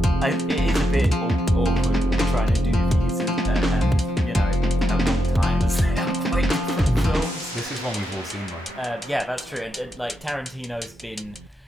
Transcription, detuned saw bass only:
X:1
M:4/4
L:1/16
Q:"Swing 16ths" 1/4=167
K:Fm
V:1 name="Detuned saw bass" clef=bass
F,,,2 z4 F,,,2 F,,,2 C,,2 z4 | F,,,6 F,,,8- F,,,2- | F,,,2 z4 F,,,2 F,,,2 C,,2 z4 | F,,,6 F,,,8- F,,,2- |
F,,,2 z4 F,,,2 z3 G,,,3 E,,,2 | z16 | z16 | z16 |]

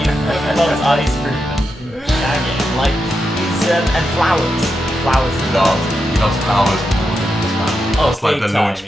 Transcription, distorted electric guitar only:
X:1
M:4/4
L:1/8
Q:1/4=118
K:A
V:1 name="Distorted electric guitar"
[D,A,D] D, D D, A, D z2 | [B,,^D,F,B,F] [B,,D,F,B,F] [B,,D,F,B,F] [A,,E,A,CE] [A,,E,A,CE] [A,,E,A,CE] [A,,E,A,CE] [E,G,B,E] | [E,G,B,E] [E,G,B,E] [E,G,B,E] [E,G,B,E] [E,G,B,E] [E,G,B,E] [E,G,B,E] [E,G,B,E] | [B,,^D,F,B,^D] [B,,D,F,B,D] [B,,D,F,B,D] [A,,E,A,CE] [A,,E,A,CE] [A,,E,A,CE] [A,,E,A,CE] [E,G,B,E] |]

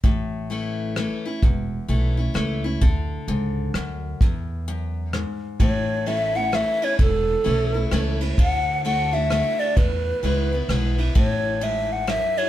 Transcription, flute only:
X:1
M:3/4
L:1/8
Q:"Swing" 1/4=130
K:A
V:1 name="Flute"
z6 | z6 | z6 | z6 |
c2 e f e c | A4- A z | f2 f e2 d | B4- B z |
c2 e f e c |]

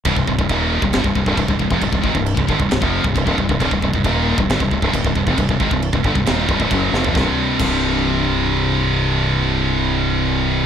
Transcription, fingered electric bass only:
X:1
M:4/4
L:1/16
Q:1/4=135
K:Cm
V:1 name="Fingered electric bass" clef=bass
C,,, C,,, C,,, C,,, E,,,3 C,,, G,,, C,,, C,,, C,,, C,,, C,,, C,,, F,,, | C,,, C,,, A,,, C,,,2 C,,, G,,, C,,, C,,, F,,,2 C,,, C,,, C,,, C,,, C,,, | C,,, C,,, C,,, C,,, E,,,3 C,,, G,,, C,,, C,,, C,,, C,,, C,,, C,,, F,,, | C,,, C,,, A,,, C,,,2 C,,, G,,, C,,, E,,,2 C,,, _D,,, ^F,,,2 =F,,,2 |
C,,, z3 C,,,12- | C,,,16 |]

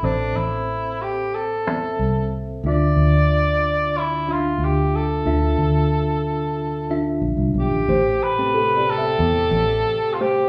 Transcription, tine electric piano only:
X:1
M:4/4
L:1/16
Q:1/4=92
K:Am
V:1 name="Tine electric piano"
[CAc]6 z4 [CAe]4- [CAe] z | [DFe]6 z4 [DFe]4- [DFe] z | [DFe]6 z4 [DFe]4- [DFe] z | [A,Gc]2 z [A,CG]6 z4 z [A,Gc]2 |]
V:2 name="Tine electric piano" clef=bass
[A,,,A,,]16 | [D,,D,]16 | [D,,D,]16 | [A,,,A,,]16 |]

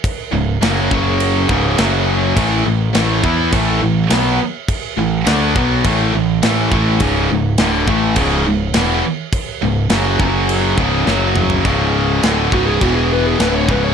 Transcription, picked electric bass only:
X:1
M:4/4
L:1/8
Q:1/4=103
K:C#phr
V:1 name="Picked electric bass" clef=bass
z C,,, F,,, F,,,2 C,,, F,,,2 | A,,, A,,, A,,, E,, A,,, A,,, B,,, z | z A,,, D,, B,,, A,,, A,,, A,,, A,,, | C,,, C,,, D,,, A,,, C,,, C,,, E,,, z |
z C,,, F,,, F,,,2 C,,, F,,,2 | [K:C#m] C,,,2 =D,,, C,,, E,,,2 D,,, C,,, |]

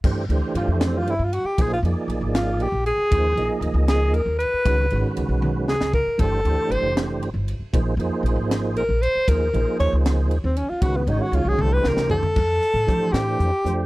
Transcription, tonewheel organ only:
X:1
M:6/8
L:1/16
Q:3/8=78
K:Gm
V:1 name="Tonewheel organ"
[=E,A,DGc]2 [E,A,DGc]6 z4 | [F,B,E_Ac]2 [F,B,EAd]6 z4 | [F,B,E_Ac]2 [F,B,EAe]6 z4 | [E,_A,_D_G_c]2 [E,A,DGc]6 z4 |
[=E,A,DGc]2 [E,A,DGc]6 z4 | [F,B,E_Ac]2 [F,B,EAc]6 z4 | [F,B,E_Ac]2 [F,B,EAc]6 z4 | [E,_A,_D_G_c]2 [E,A,DG_d]4 [=E,=A,=D=G=c]4- [E,A,DGc] z |
[K:F] z4 [E,A,DGc]4- [E,A,DGc] z [F,A,DGc]2 |]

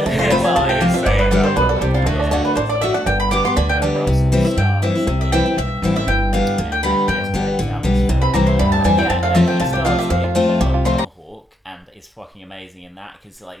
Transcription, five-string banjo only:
X:1
M:4/4
L:1/8
Q:1/4=239
K:C
V:1 name="Five-string banjo"
A, F C G F A, G A, | B, G, G G, D G, D G, | A, D D D D D A, D | D,2 G B, D D, D G, |
z8 | z8 | z8 | z8 |
E, C G E G, C G, E | C A, F F, F G F G | C F A, F G F A, G |]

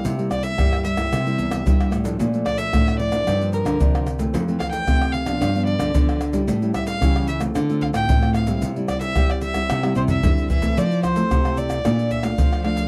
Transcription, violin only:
X:1
M:4/4
L:1/16
Q:1/4=112
K:F
V:1 name="Violin"
z2 d e3 e8 z2 | z2 d e3 d4 B4 z2 | z2 f g3 f4 d4 z2 | z2 e f3 e2 z2 f g3 f2 |
z2 d e2 d e4 c e3 e2 | d2 c4 d4 e f3 f2 |]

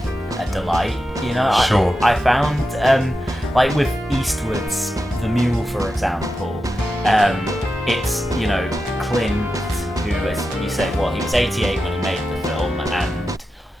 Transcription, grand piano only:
X:1
M:4/4
L:1/8
Q:"Swing" 1/4=144
K:Bb
V:1 name="Grand piano"
[B,CEF]2 z3 [B,CEF]2 z | [B,DF_A]2 z2 [B,DFA] [B,DFA]2 z | [B,DEG]2 z3 [B,EBd]2 z | [A,CEF]2 z3 [A,CEF]2 z |
[B,CDA] z [B,CDG] [B,CDA] [CEF_A]2 [CDAB]2 | [DEFG] z [DEFG] [DEFG] [=B,FG_A]3 z | [CDEB] z [CDEB] [E,CDF]2 z3 | [CEFA] z [CEFA] [CEFc] [DE^Fc]3 z |]
V:2 name="Grand piano" clef=bass
z8 | z4 B,,3 z | E,3 z4 z | z8 |
B,,3 z3 B,,2 | E,3 z G,,3 z | E,3 z4 z | z4 D,3 z |]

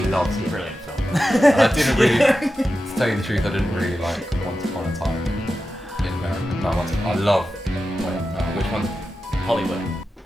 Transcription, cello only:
X:1
M:4/4
L:1/16
Q:1/4=144
K:Emix
V:1 name="Cello" clef=bass
E,,2 G,, A,, E,,2 z3 F,,4- F,, E,,2 | E,,2 G,, A,, E,,2 z3 F,,4- F,, E,,2 | E,,2 G,, A,, E,,2 z3 F,,4- F,, E,,2 | E,,2 G,, A,, E,,2 z3 F,,2 F,,3 E,,2 |
E,,2 G,, A,, E,,2 z3 F,,4- F,, E,,2 | E,,2 G,, A,, E,,2 z3 F,,4- F,, E,,2 |]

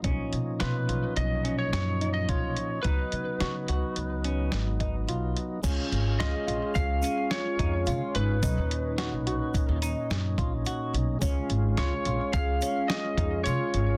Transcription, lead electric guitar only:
X:1
M:5/4
L:1/16
Q:1/4=107
K:C#mix
V:1 name="Lead electric guitar"
z4 B4 d3 c c3 d c4 | B16 z4 | z4 d4 e4 c6 B2- | B8- B2 z8 z2 |
z4 c4 e4 d4 c4 |]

